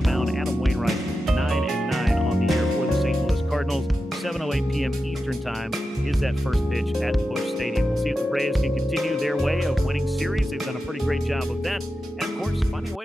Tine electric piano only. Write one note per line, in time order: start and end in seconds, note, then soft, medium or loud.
0.00 0.05 F#3 medium
0.00 0.06 A#3 medium
0.00 0.07 C#4 medium
0.00 0.07 D#4 medium
0.00 0.15 F#4 medium
0.05 1.42 F#3 medium
0.05 1.42 A#3 medium
0.05 1.42 C#4 medium
0.05 1.43 D#4 medium
0.05 0.14 F4 medium
0.15 1.47 F#4 medium
2.07 3.11 F#3 medium
2.07 3.12 A#3 medium
2.07 3.12 C#4 medium
2.07 2.49 D#4 medium
2.07 3.13 F5 medium
2.49 2.87 D#4 medium
2.49 2.86 C5 medium
2.89 3.27 F4 medium
2.89 3.30 C#5 medium
3.30 3.71 C#4 medium
3.30 4.55 A#4 medium
3.71 4.88 F#3 soft
3.71 4.88 G#3 soft
3.71 4.88 C#4 soft
3.71 4.89 F4 soft
4.52 5.70 C4 medium
4.52 5.76 G#4 medium
5.73 6.51 G#3 medium
5.73 6.54 F4 medium
6.54 7.10 F#3 soft
6.54 7.10 G#3 soft
6.54 6.92 C#4 medium
6.54 7.10 F4 soft
6.54 6.92 G#4 medium
6.95 7.33 D#4 medium
6.95 7.32 C5 medium
7.35 7.54 C#4 medium
7.35 7.53 A#4 medium
7.76 8.14 D#4 medium
7.76 8.17 C5 medium
8.16 8.94 F4 medium
8.16 8.99 C#5 medium
8.97 9.36 D#4 medium
8.97 9.39 C5 medium
9.39 9.76 F4 medium
9.39 9.76 C#5 medium
9.79 10.97 C#4 medium
9.79 11.03 A4 medium
10.19 10.75 A3 soft
10.19 10.75 B3 soft
10.19 10.75 E4 medium
10.19 10.75 G#4 soft
11.00 12.18 B3 medium
11.00 12.17 G#4 medium
12.22 12.96 G#3 medium
12.22 12.96 E4 medium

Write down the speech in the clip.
mound. Adam Wainwright, nine and nine on the year for the St. Louis Cardinals. 7:08 p.m. Eastern Time is that first pitch at Busch Stadium. We'll see if the Braves can continue their way of winning series. They've done a pretty great job of that, and of course, finding a way